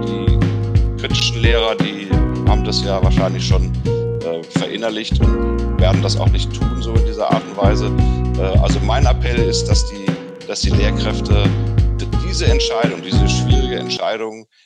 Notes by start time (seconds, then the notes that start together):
Already playing: A#1 A#2 G#3 C#4 F4 A#4
0.07 closed hi-hat
0.27 G#1, kick, closed hi-hat
0.41 snare, closed hi-hat
0.63 closed hi-hat
0.75 kick, closed hi-hat
0.99 closed hi-hat
1.10 A#1 G#4, closed hi-hat
1.44 A#4, kick, closed hi-hat
1.68 closed hi-hat
1.79 G#4, snare, closed hi-hat
2.02 closed hi-hat
2.10 B1 F#3 B3 D#4, kick, closed hi-hat
2.16 F#4
2.35 closed hi-hat
2.47 F#4, kick, closed hi-hat
2.83 closed hi-hat
3.03 B1, kick, closed hi-hat
3.17 snare, closed hi-hat
3.39 closed hi-hat
3.51 kick, closed hi-hat
3.74 closed hi-hat
3.85 A#1 A#4, closed hi-hat
4.21 B4, closed hi-hat
4.43 closed hi-hat
4.54 snare, closed hi-hat
4.78 closed hi-hat
4.89 closed hi-hat
5.11 B1, closed hi-hat
5.20 A#1 A#2 G#3 C#4 F4, kick, closed hi-hat
5.26 G#4
5.33 A#4
5.58 closed hi-hat
5.79 G#1, kick, closed hi-hat
5.93 snare, closed hi-hat
6.16 closed hi-hat
6.27 kick, closed hi-hat
6.51 closed hi-hat
6.61 A#1 G#4, closed hi-hat
6.96 A#4, kick, closed hi-hat
7.19 closed hi-hat
7.30 G#4, snare, closed hi-hat
7.54 closed hi-hat
7.61 B1 F#3 B3, kick
7.65 D#4 F#4, closed hi-hat
7.88 closed hi-hat
7.98 F#4, kick, closed hi-hat
8.25 closed hi-hat
8.34 closed hi-hat
8.55 B1, kick, closed hi-hat
8.69 snare, closed hi-hat
9.03 kick, closed hi-hat
9.26 closed hi-hat
9.37 A#1 A#4, closed hi-hat
9.60 closed hi-hat
9.71 B4, kick, closed hi-hat
9.95 closed hi-hat
10.07 snare, closed hi-hat
10.41 closed hi-hat
10.63 B1, closed hi-hat
10.71 A#1 A#2 G#3 C#4 F4, kick
10.76 A#4, closed hi-hat
11.10 closed hi-hat
11.31 G#1, kick, closed hi-hat
11.44 snare, closed hi-hat
11.67 closed hi-hat
11.78 kick, closed hi-hat
12.02 closed hi-hat
12.13 A#1 G#4, closed hi-hat
12.47 A#4, kick, closed hi-hat
12.71 closed hi-hat
12.82 G#4, snare, closed hi-hat
13.05 closed hi-hat
13.12 B2 F#3, kick
13.16 B1 D#4 F#4, closed hi-hat
13.39 closed hi-hat
13.50 F#4, kick, closed hi-hat
13.86 closed hi-hat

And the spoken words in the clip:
die kritischen Lehrer, die haben das ja wahrscheinlich schon äh, verinnerlicht und werden das auch nicht tun, so in dieser Art und Weise. Äh, also mein Appell ist, dass die, dass die Lehrkräfte diese Entscheidung, diese schwierige Entscheidung